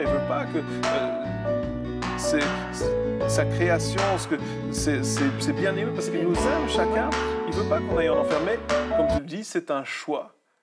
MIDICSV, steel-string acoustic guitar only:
0, 0, Header, 1, 2, 480
1, 0, Start_track
1, 0, Key_signature, 2, "major"
1, 0, Tempo, 785340
1, 38, Time_signature, 4, 2, 24, 8
1, 5618, End_track
2, 0, Start_track
2, 0, Title_t, "Steel-string acoustic guitar"
2, 0, Program_c, 0, 25
2, 34, Note_on_c, 0, 47, 78
2, 38, Note_on_c, 0, 54, 72
2, 41, Note_on_c, 0, 59, 76
2, 42, Note_on_c, 0, 62, 76
2, 46, Note_on_c, 0, 66, 81
2, 267, Note_off_c, 0, 54, 0
2, 275, Note_on_c, 0, 54, 59
2, 276, Note_off_c, 0, 47, 0
2, 276, Note_off_c, 0, 59, 0
2, 280, Note_off_c, 0, 62, 0
2, 282, Note_off_c, 0, 66, 0
2, 283, Note_on_c, 0, 59, 62
2, 289, Note_on_c, 0, 62, 67
2, 294, Note_on_c, 0, 66, 60
2, 401, Note_off_c, 0, 66, 0
2, 408, Note_off_c, 0, 54, 0
2, 409, Note_on_c, 0, 66, 55
2, 410, Note_off_c, 0, 62, 0
2, 413, Note_off_c, 0, 59, 0
2, 417, Note_on_c, 0, 62, 51
2, 425, Note_on_c, 0, 59, 42
2, 752, Note_on_c, 0, 54, 55
2, 754, Note_off_c, 0, 59, 0
2, 758, Note_off_c, 0, 66, 0
2, 759, Note_off_c, 0, 62, 0
2, 761, Note_on_c, 0, 59, 59
2, 766, Note_on_c, 0, 62, 60
2, 773, Note_on_c, 0, 66, 59
2, 882, Note_off_c, 0, 66, 0
2, 887, Note_off_c, 0, 54, 0
2, 889, Note_on_c, 0, 66, 53
2, 892, Note_off_c, 0, 59, 0
2, 892, Note_off_c, 0, 62, 0
2, 899, Note_on_c, 0, 62, 49
2, 909, Note_on_c, 0, 59, 45
2, 1120, Note_off_c, 0, 66, 0
2, 1127, Note_on_c, 0, 66, 52
2, 1130, Note_off_c, 0, 62, 0
2, 1137, Note_on_c, 0, 62, 50
2, 1138, Note_off_c, 0, 59, 0
2, 1145, Note_on_c, 0, 59, 45
2, 1234, Note_off_c, 0, 59, 0
2, 1235, Note_on_c, 0, 54, 61
2, 1237, Note_off_c, 0, 66, 0
2, 1240, Note_off_c, 0, 62, 0
2, 1242, Note_on_c, 0, 59, 66
2, 1247, Note_on_c, 0, 62, 59
2, 1252, Note_on_c, 0, 66, 71
2, 1362, Note_off_c, 0, 66, 0
2, 1368, Note_off_c, 0, 54, 0
2, 1370, Note_on_c, 0, 66, 53
2, 1372, Note_off_c, 0, 59, 0
2, 1373, Note_off_c, 0, 62, 0
2, 1380, Note_on_c, 0, 62, 50
2, 1389, Note_on_c, 0, 59, 42
2, 1478, Note_off_c, 0, 66, 0
2, 1479, Note_off_c, 0, 59, 0
2, 1480, Note_on_c, 0, 47, 70
2, 1483, Note_off_c, 0, 62, 0
2, 1483, Note_on_c, 0, 54, 78
2, 1486, Note_on_c, 0, 59, 75
2, 1491, Note_on_c, 0, 62, 82
2, 1493, Note_on_c, 0, 66, 91
2, 1716, Note_off_c, 0, 54, 0
2, 1719, Note_off_c, 0, 47, 0
2, 1719, Note_on_c, 0, 52, 59
2, 1722, Note_off_c, 0, 59, 0
2, 1724, Note_off_c, 0, 62, 0
2, 1725, Note_off_c, 0, 66, 0
2, 1726, Note_on_c, 0, 57, 61
2, 1732, Note_on_c, 0, 61, 61
2, 1737, Note_on_c, 0, 69, 57
2, 1843, Note_off_c, 0, 69, 0
2, 1850, Note_off_c, 0, 52, 0
2, 1850, Note_on_c, 0, 69, 49
2, 1852, Note_off_c, 0, 61, 0
2, 1854, Note_off_c, 0, 57, 0
2, 1860, Note_on_c, 0, 61, 45
2, 1869, Note_on_c, 0, 57, 38
2, 1958, Note_off_c, 0, 57, 0
2, 1958, Note_off_c, 0, 69, 0
2, 1959, Note_on_c, 0, 45, 70
2, 1962, Note_off_c, 0, 61, 0
2, 1963, Note_on_c, 0, 52, 74
2, 1965, Note_on_c, 0, 57, 79
2, 1969, Note_on_c, 0, 61, 74
2, 1972, Note_on_c, 0, 69, 86
2, 2191, Note_off_c, 0, 52, 0
2, 2197, Note_off_c, 0, 57, 0
2, 2198, Note_off_c, 0, 45, 0
2, 2198, Note_on_c, 0, 52, 59
2, 2203, Note_off_c, 0, 61, 0
2, 2205, Note_off_c, 0, 69, 0
2, 2205, Note_on_c, 0, 57, 61
2, 2210, Note_on_c, 0, 61, 66
2, 2216, Note_on_c, 0, 69, 73
2, 2322, Note_off_c, 0, 69, 0
2, 2329, Note_on_c, 0, 69, 57
2, 2330, Note_off_c, 0, 52, 0
2, 2332, Note_off_c, 0, 61, 0
2, 2333, Note_off_c, 0, 57, 0
2, 2339, Note_on_c, 0, 61, 49
2, 2347, Note_on_c, 0, 57, 45
2, 2677, Note_off_c, 0, 69, 0
2, 2679, Note_off_c, 0, 57, 0
2, 2681, Note_on_c, 0, 52, 68
2, 2682, Note_off_c, 0, 61, 0
2, 2687, Note_on_c, 0, 57, 63
2, 2693, Note_on_c, 0, 61, 69
2, 2698, Note_on_c, 0, 69, 74
2, 2806, Note_off_c, 0, 69, 0
2, 2811, Note_off_c, 0, 52, 0
2, 2813, Note_on_c, 0, 69, 57
2, 2814, Note_off_c, 0, 57, 0
2, 2816, Note_off_c, 0, 61, 0
2, 2823, Note_on_c, 0, 61, 59
2, 2830, Note_on_c, 0, 57, 50
2, 3048, Note_off_c, 0, 69, 0
2, 3055, Note_on_c, 0, 69, 58
2, 3056, Note_off_c, 0, 61, 0
2, 3060, Note_off_c, 0, 57, 0
2, 3065, Note_on_c, 0, 61, 58
2, 3074, Note_on_c, 0, 57, 50
2, 3159, Note_off_c, 0, 57, 0
2, 3160, Note_off_c, 0, 69, 0
2, 3161, Note_on_c, 0, 52, 63
2, 3164, Note_off_c, 0, 61, 0
2, 3166, Note_on_c, 0, 57, 72
2, 3171, Note_on_c, 0, 61, 69
2, 3178, Note_on_c, 0, 69, 78
2, 3282, Note_off_c, 0, 69, 0
2, 3290, Note_on_c, 0, 69, 67
2, 3291, Note_off_c, 0, 52, 0
2, 3294, Note_off_c, 0, 57, 0
2, 3294, Note_off_c, 0, 61, 0
2, 3301, Note_on_c, 0, 61, 53
2, 3307, Note_on_c, 0, 57, 48
2, 3398, Note_off_c, 0, 57, 0
2, 3398, Note_off_c, 0, 69, 0
2, 3399, Note_on_c, 0, 45, 85
2, 3402, Note_off_c, 0, 61, 0
2, 3403, Note_on_c, 0, 52, 80
2, 3406, Note_on_c, 0, 57, 86
2, 3409, Note_on_c, 0, 61, 94
2, 3411, Note_on_c, 0, 69, 93
2, 3629, Note_off_c, 0, 52, 0
2, 3636, Note_off_c, 0, 57, 0
2, 3636, Note_on_c, 0, 52, 66
2, 3638, Note_off_c, 0, 45, 0
2, 3643, Note_off_c, 0, 61, 0
2, 3643, Note_on_c, 0, 57, 70
2, 3644, Note_off_c, 0, 69, 0
2, 3650, Note_on_c, 0, 61, 67
2, 3654, Note_on_c, 0, 69, 76
2, 3877, Note_off_c, 0, 52, 0
2, 3878, Note_off_c, 0, 57, 0
2, 3880, Note_on_c, 0, 50, 84
2, 3884, Note_off_c, 0, 61, 0
2, 3885, Note_off_c, 0, 69, 0
2, 3886, Note_on_c, 0, 57, 87
2, 3890, Note_on_c, 0, 59, 89
2, 3894, Note_on_c, 0, 66, 94
2, 4107, Note_off_c, 0, 50, 0
2, 4114, Note_off_c, 0, 57, 0
2, 4114, Note_on_c, 0, 50, 56
2, 4120, Note_off_c, 0, 59, 0
2, 4121, Note_on_c, 0, 57, 62
2, 4125, Note_off_c, 0, 66, 0
2, 4128, Note_on_c, 0, 59, 61
2, 4133, Note_on_c, 0, 66, 62
2, 4345, Note_off_c, 0, 50, 0
2, 4351, Note_off_c, 0, 57, 0
2, 4352, Note_on_c, 0, 50, 73
2, 4354, Note_off_c, 0, 59, 0
2, 4358, Note_on_c, 0, 57, 80
2, 4359, Note_off_c, 0, 66, 0
2, 4361, Note_on_c, 0, 59, 73
2, 4366, Note_on_c, 0, 66, 76
2, 4585, Note_off_c, 0, 50, 0
2, 4593, Note_on_c, 0, 50, 62
2, 4594, Note_off_c, 0, 57, 0
2, 4598, Note_off_c, 0, 59, 0
2, 4601, Note_off_c, 0, 66, 0
2, 4601, Note_on_c, 0, 57, 56
2, 4606, Note_on_c, 0, 59, 66
2, 4613, Note_on_c, 0, 66, 61
2, 4717, Note_off_c, 0, 66, 0
2, 4724, Note_on_c, 0, 66, 55
2, 4726, Note_off_c, 0, 50, 0
2, 4728, Note_off_c, 0, 59, 0
2, 4731, Note_off_c, 0, 57, 0
2, 4735, Note_on_c, 0, 59, 51
2, 4743, Note_on_c, 0, 57, 46
2, 4958, Note_off_c, 0, 66, 0
2, 4965, Note_on_c, 0, 66, 52
2, 4967, Note_off_c, 0, 59, 0
2, 4974, Note_on_c, 0, 59, 48
2, 4975, Note_off_c, 0, 57, 0
2, 4982, Note_on_c, 0, 57, 44
2, 5072, Note_off_c, 0, 57, 0
2, 5073, Note_on_c, 0, 50, 61
2, 5074, Note_off_c, 0, 66, 0
2, 5079, Note_off_c, 0, 59, 0
2, 5080, Note_on_c, 0, 57, 66
2, 5087, Note_on_c, 0, 59, 68
2, 5094, Note_on_c, 0, 66, 66
2, 5304, Note_off_c, 0, 50, 0
2, 5309, Note_off_c, 0, 57, 0
2, 5311, Note_on_c, 0, 50, 77
2, 5314, Note_off_c, 0, 59, 0
2, 5317, Note_off_c, 0, 66, 0
2, 5317, Note_on_c, 0, 57, 79
2, 5321, Note_on_c, 0, 59, 79
2, 5325, Note_on_c, 0, 66, 88
2, 5436, Note_off_c, 0, 66, 0
2, 5443, Note_on_c, 0, 66, 60
2, 5445, Note_off_c, 0, 50, 0
2, 5447, Note_off_c, 0, 59, 0
2, 5448, Note_off_c, 0, 57, 0
2, 5454, Note_on_c, 0, 59, 48
2, 5462, Note_on_c, 0, 57, 44
2, 5551, Note_on_c, 0, 40, 75
2, 5552, Note_off_c, 0, 57, 0
2, 5553, Note_off_c, 0, 66, 0
2, 5554, Note_off_c, 0, 59, 0
2, 5554, Note_on_c, 0, 47, 71
2, 5558, Note_on_c, 0, 52, 71
2, 5560, Note_on_c, 0, 57, 82
2, 5562, Note_on_c, 0, 59, 70
2, 5564, Note_on_c, 0, 64, 78
2, 5618, Note_off_c, 0, 40, 0
2, 5618, Note_off_c, 0, 47, 0
2, 5618, Note_off_c, 0, 52, 0
2, 5618, Note_off_c, 0, 57, 0
2, 5618, Note_off_c, 0, 59, 0
2, 5618, Note_off_c, 0, 64, 0
2, 5618, End_track
0, 0, End_of_file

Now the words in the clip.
Il ne veut pas que euh, sa création, ce que c'est bien aimé parce qu'il nous aime chacun. Il ne veut pas qu'on aille en enfer. Mais, comme tu le dis, c'est un choix